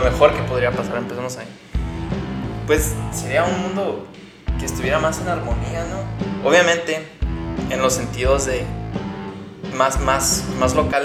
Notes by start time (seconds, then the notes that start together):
0.03 A1 A2 E3 A3, kick, crash
0.37 A1 A2 E3, open hi-hat
0.71 G2 G3 D4 G4, snare, open hi-hat
1.07 open hi-hat
1.41 open hi-hat
1.74 E2 E3 B3 E4, kick, open hi-hat
1.94 snare
2.08 C2 C3 G3 C4, open hi-hat
2.12 snare
2.42 A1 A2 E3, open hi-hat
2.77 A1 A2 E3 A3, kick, open hi-hat
3.11 A1 A2 E3, open hi-hat
3.45 G2 G3 D4 G4, snare, open hi-hat
3.80 open hi-hat
4.14 open hi-hat
4.47 E2 E3 B3 E4, kick, open hi-hat
4.67 snare
4.81 C2 C3 G3 C4, snare, open hi-hat
5.16 A1 A2 E3, open hi-hat
5.50 A1 A2 E3 A3, kick, open hi-hat
5.85 A1 A2 E3, open hi-hat
6.18 G2 G3 D4 G4, snare, open hi-hat
6.54 open hi-hat
6.88 open hi-hat
7.22 E2 E3 B3 E4, kick, open hi-hat
7.55 C2 C3 G3 C4, snare, open hi-hat
7.90 A1 A2 E3, open hi-hat
8.24 A1 A2 E3 A3, kick, open hi-hat
8.59 A1 A2 E3, open hi-hat
8.93 G2 G3 D4 G4, snare, open hi-hat
9.28 open hi-hat
9.63 snare
9.95 E2 E3 B3 E4, kick
10.30 C2 C3 G3 C4, snare
10.49 snare
10.64 floor tom
10.81 floor tom